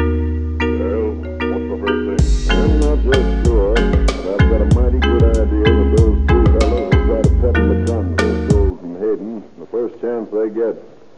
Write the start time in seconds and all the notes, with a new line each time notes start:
Already playing: D#2 B3 D#4
0.00 F#4 A#4
0.60 B3 D#4 F#4 A#4
1.23 F#4 C#5
1.40 B3 D#4 F#4 A#4
1.87 B3 D#4 F#4 G#4
2.19 F#1, kick, closed hi-hat, crash
2.49 F#3 A3 C#4 F#4 A4
2.67 A1
2.82 closed hi-hat
3.12 G#1 F#3 A3 C#4 F#4 A4, snare
3.45 F#1, kick, closed hi-hat
3.75 F#3 A3 C#4 F#4 G#4, snare
3.93 F#1, kick, cross-stick
4.08 snare, closed hi-hat
4.39 C2 F#3 A3 C#4 F#4 A4, kick
4.71 C#2, kick, closed hi-hat
5.02 G#3 C4 C#4 F4 G#4
5.20 C2, kick
5.34 closed hi-hat
5.65 C#2 G#3 C4 C#4 F4 G#4
5.98 C#2, kick, closed hi-hat
6.28 G#3 C4 C#4 F4 G#4 G#5, kick
6.46 C2, kick, cross-stick
6.60 F5, snare, closed hi-hat
6.78 C#5
6.91 C2 G#3 C4 C#4 F4 G#4, kick
7.24 D#2, kick, closed hi-hat
7.55 F#3 A#3 D#4 F#4 A#4
7.72 F2
7.87 closed hi-hat
8.18 D#2 F#3 A#3 D#4 F#4 A#4, snare
8.50 D#2, kick, closed hi-hat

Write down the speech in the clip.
Well, what's the first thing? I'm not just sure, but I've got a mighty good idea that those three fellows will try to peddle the guns they stole from Hayden the first chance they get.